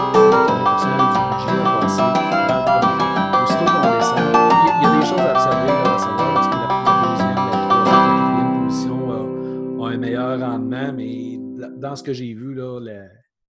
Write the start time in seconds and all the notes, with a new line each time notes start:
Already playing: C2 C3 C4 E4 G4 G#4
0.00 G3
0.14 E3 G3 C4 E4 G4 A4
0.31 G3 C4 E4 A#4
0.48 G1 G2 E4 C5
0.65 G4
0.80 E3 G3 C4 E4
0.98 C4 E4 G4
1.15 C2 C3 G3
1.32 C4
1.48 E3 G3 C4 E4
1.65 C4 E4 G4
1.81 G1 G2 E4
1.98 G3 E5
2.15 E3 G3 C4 E4 G5
2.32 E4 F5
2.48 C2 C3 C4 E5
2.67 G3 F5
2.81 F1 E3 G3 C4 E4 G4 G5
3.00 G3 G#5
3.16 G1 G2 E4 G5
3.33 G4 C5
3.49 A1 E3 G3 C4 E4 E5
3.66 C4 E4 G4 G5
3.83 A#1 A#2 G#3 F5
3.89 A#3
4.00 D4 F#5
4.16 G1 F3 A#3 D4 F4 G5
4.34 G4 A5
4.50 A1 F2 D4 A#5
4.67 D4 A5
4.83 A#1 F3 A#3 D4 F4 G4 G5
5.01 D4 F4 F#5
5.18 C2 C3 C4 E5
5.35 G4
5.51 E3 G3 C4 E4
5.68 G3 D5
5.85 G2 G4 C5
6.02 E4
6.18 E3 G3 C4 E4
6.35 C4 E4 G4
6.52 C2 C3 E4
6.70 G3
6.85 E3 G3 C4 E4 G4
7.03 C4
7.19 G2 E4
7.37 G3
7.52 E3 G3 C4 E4
7.70 G4
7.85 C2 C3 E3 G3 C4 E4 C5
7.91 E4 G4